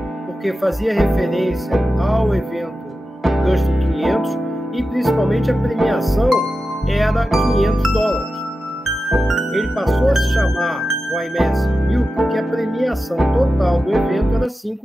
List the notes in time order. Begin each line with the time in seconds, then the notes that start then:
Already playing: E3 A3 B3 D4 G4
0.71 A1
0.97 A1 E3 A3 B3 D4 G4
1.49 B1
1.71 B1 E3 A3 B3 D4 G4
3.24 C2 E3 A3 C4 D4 G4
4.02 C2 E3 A3 C4 D4 E4
4.78 C2
5.04 C2 E3 A3 C4 D4 A4
5.78 G1 E3 A3 C4 D4 G4
6.07 G1
6.32 C6
6.81 F#1
7.31 G1 E3 A3 B3 D4 G4 D6
7.85 E6
8.11 A1
8.85 A1 G6
9.11 A1 E3 A3 B3 D4 G4
9.30 F6
9.38 F#6
9.63 B1
9.85 B1 E3 A3 B3 D4 G4
10.16 G6
10.90 G6
11.38 C2 E3 A3 C4 D4 G4
12.16 C2 E3 A3 C4 D4 A4
12.92 C2
13.18 C2 E3 A3 C4 D4 G4
13.93 G1 E3 A3 C4 D4 G4
14.21 G1